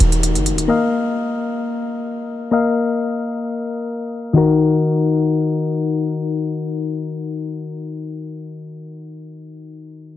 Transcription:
Already playing: D#3 D#4 F#4 A#4, downlifter
0.00 D#1, closed hi-hat
0.12 closed hi-hat
0.23 closed hi-hat
0.35 F#1, closed hi-hat
0.46 closed hi-hat
0.52 D#1
0.58 closed hi-hat
0.68 A#3 A#4 D#5 F5
2.51 A#3 A#4 D#5 F5
4.33 D#3 D#4 F#4
4.38 A#4

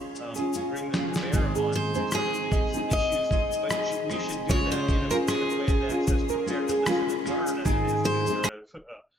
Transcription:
Already playing: G#3 C#4 F4 G#4 C#5
0.15 shaker
0.35 G#4, shaker
0.37 C#4 F4, shaker
0.53 G#3 C#4 F4, shaker
0.57 G#4
0.76 shaker
0.94 G#3 C#4 F4 G#4, snare, shaker
1.14 snare, shaker
1.16 shaker
1.33 G#2 D#3 G#3 C4 D#4 G#4, kick, shaker
1.55 G#4, shaker
1.73 C5, shaker
1.94 G#3 C4 D#4 G#4 C5, shaker
2.11 cross-stick, shaker
2.13 G#4, shaker
2.34 shaker
2.52 D#5, kick, shaker
2.73 G#3 C4 D#4 G#4, shaker
2.91 D#5, kick, shaker
3.12 shaker
3.30 G#3 C4 D#4 G#4, kick, shaker
3.52 shaker
3.53 shaker
3.69 G#3 C4 D#4 G#4, cross-stick, shaker
3.92 shaker
4.10 G#3 C4 D#4 G#4, cross-stick, shaker
4.29 shaker
4.32 shaker
4.49 C#3 G#3 C#4 F4 G#4 C#5, kick, shaker
4.71 C5, shaker
4.89 kick, shaker
5.10 C#4 F4 G#4 A#4 C5, shaker
5.28 G#4, cross-stick, shaker
5.29 shaker
5.50 shaker
5.68 kick, shaker
5.89 C#4 F4 G#4, shaker
6.07 kick, shaker
6.29 A#4, shaker
6.46 G#3 C#4 F4 G#4, shaker
6.68 G#4, shaker
6.86 G#3 C#4 F4 G#4, cross-stick, shaker
7.09 shaker
7.25 G#3 C#4 F4 G#4, cross-stick, shaker
7.47 shaker
7.48 shaker
7.64 G#2 D#3 G#3 C4 D#4 G#4, kick, shaker
7.87 G#4, shaker
8.05 C5, shaker
8.26 G#3 C4 D#4 G#4 C5, shaker
8.44 G#4, cross-stick, shaker

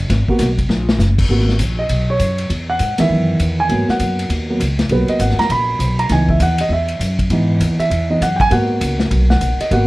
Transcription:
0.10 G#1, kick, snare, ride
0.28 A#3 B3 F#4, muted upright bass stroke, kick
0.39 B1, kick, snare, hi-hat pedal, ride
0.58 kick, ride
0.69 A#1, snare
0.89 snare
0.98 F#1, snare, hi-hat pedal
1.18 kick, crash
1.29 G#1 A#3 B3 F#4, kick
1.39 snare
1.49 snare
1.59 A#1, kick, hi-hat pedal, ride
1.79 D#5
1.89 B1, kick, ride
2.10 C#5
2.19 F#2, kick, hi-hat pedal, ride
2.38 ride
2.50 E2, kick, ride
2.70 F#5
2.79 G#2, kick, hi-hat pedal, ride
2.98 D#3 E3 B3 E5, muted upright bass stroke, snare, ride
3.09 F#2, kick
3.40 E2, kick, hi-hat pedal, ride
3.60 G#5
3.69 G#2 F#3 A#3 B3, kick, ride
3.89 F#5, muted upright bass stroke, snare
4.00 F#2, kick, hi-hat pedal, ride
4.19 ride
4.29 D#2, kick, ride
4.50 F#3 A#3 B3
4.60 C#2, kick, hi-hat pedal, ride
4.79 snare, ride
4.89 B1 F#3 A#3 B3 B4, kick, ride
5.08 D#5, ride
5.19 G#1 F#5, kick, hi-hat pedal, ride
5.30 snare
5.39 A#5, muted upright bass stroke, snare, ride
5.49 A#1 B5, kick, ride
5.79 B1, kick, hi-hat pedal, ride
5.99 A#5, ride
6.09 C#2 E3 B3 D#4 G#5, kick, snare, ride
6.29 E5, kick
6.40 D#2 F#5, kick, hi-hat pedal, ride
6.58 D#5, ride
6.69 E2 E5, kick
6.88 ride
7.00 F#2, kick, hi-hat pedal, ride
7.19 kick, ride
7.30 G#2 E3 B3 D#4, kick, ride
7.60 D#2, kick, hi-hat pedal, ride
7.78 E5, muted upright bass stroke, ride
7.90 E2, kick, ride
8.10 E3 B3 D#4 D#5
8.21 F#2 F#5, kick, hi-hat pedal, ride
8.36 G5, kick
8.40 G#5, ride
8.50 G#2 A#3 B3 F#4 F#5, kick, ride
8.81 C#2, kick, hi-hat pedal, ride
9.00 snare
9.11 B1, kick, ride
9.30 F#5, snare
9.41 A#1, kick, hi-hat pedal, ride
9.59 D#5, muted upright bass stroke, ride
9.71 G#1 A#3 B3 F#4 F#5, kick, ride

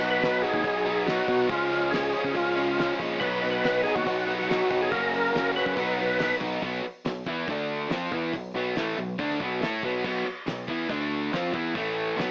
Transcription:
Already playing: B1 B2 F#3 B3 D#4
0.00 F#3 B3 D#4 F#4, open hi-hat
0.10 B4
0.20 B2 F#3 B3 D#4 F#4, snare, open hi-hat
0.42 F#3 B3 D#4 F#4 G#4, open hi-hat
0.54 D#2, kick
0.62 B1 B2 F#3 B3 D#4 F#4, kick, open hi-hat
0.85 B2 F#3 B3 D#4 F#4, open hi-hat
1.05 B2 F#3 B3 D#4 F#4, snare, open hi-hat
1.27 B2 F#3 B3 D#4 F#4, kick, open hi-hat
1.48 C#2 C#3 F3 G#3 C#4 F4 G#4, kick, open hi-hat
1.70 F3 G#3 C#4 F4 G#4, open hi-hat
1.91 C#3 F3 G#3 C#4 F4 G#4, snare, open hi-hat
2.13 F3 G#3 C#4 F4 G#4, open hi-hat
2.24 C#3, kick
2.33 C#2 C#3 F3 G#3 F4 G#4, kick, open hi-hat
2.38 C#4
2.56 C#3 F3 G#3 C#4 F4 G#4, open hi-hat
2.77 C#3 F3 G#3 C#4 G#4, snare, open hi-hat
2.99 A#1 F3 G#3 C#4 F4 G#4, kick, open hi-hat
3.20 B1 B2 F#3 B3 F#4 B4, kick, crash
3.24 D#4
3.42 F#3 B3 D#4 F#4, open hi-hat
3.51 B4
3.63 B2 F#3 B3 D#4 F#4, snare, open hi-hat
3.84 F#3 B3 D#4 F#4 G#4, open hi-hat
3.95 D#2 F#4, kick
4.05 B1 B2 F#3 B3 D#4 F#4, kick, open hi-hat
4.26 B2 F#3 B3 D#4 F#4, open hi-hat
4.39 F#4, snare
4.48 B2 F#3 B3 D#4 F#4, snare, open hi-hat
4.70 G1 F#3 B3 D#4 F#4, kick, open hi-hat
4.82 G#4
4.90 F#1 F#2 C#3 F#3 A#3 C#4 F#4 A#4, kick, open hi-hat
5.11 F#3 A#3 C#4 F#4, open hi-hat
5.33 F#2 C#3 F#3 A#3 C#4 F#4, snare, open hi-hat
5.55 F#3 A#3 C#4 F#4 B4, open hi-hat
5.66 F#2, kick
5.76 B1 B2 F#3 B3 D#4 F#4, kick, open hi-hat
5.98 B2 F#3 B3 D#4 F#4, open hi-hat
6.19 B2 F#3 B3 D#4, snare, open hi-hat
6.40 B1 F#3 B3 D#4 F#4, kick, open hi-hat
6.62 B1 B2 F#3 B3, kick, open hi-hat
6.84 muted distorted electric guitar stroke, muted overdriven electric guitar stroke
7.05 B1 B2 F#3, snare, open hi-hat
7.26 E2 E3 B3 E4, kick
7.48 D2 D3 A3 D4, kick, open hi-hat
7.89 F2 F3 C4 F4, snare, open hi-hat
8.12 E2 E3 B3 E4, kick
8.33 B1 B2 F#3, kick, open hi-hat
8.54 B1 B2 F#3 B3
8.75 A1 A2 E3 A3, snare, open hi-hat
8.97 B1 B2 F#3
9.18 D2 D3 A3 D4, kick, open hi-hat
9.31 snare
9.40 B1 B2 F#3 B3, kick
9.60 A2 A3 E4 A4, snare, open hi-hat
9.83 B1 B2 F#3 B3, kick
10.04 B1 B2 F#3 B3, kick, crash
10.26 muted distorted electric guitar stroke, muted overdriven electric guitar stroke
10.46 B1 B2 F#3, snare, open hi-hat
10.68 E2 E3 B3 E4, kick
10.89 D2 D3 A3 D4, kick, open hi-hat
11.33 F2 F3 C4 F4, snare, open hi-hat
11.53 E2 E3 B3 E4, kick
11.75 A1 A2 E3 A3, kick, open hi-hat
12.17 B1 B2 F#3 B3, snare, open hi-hat

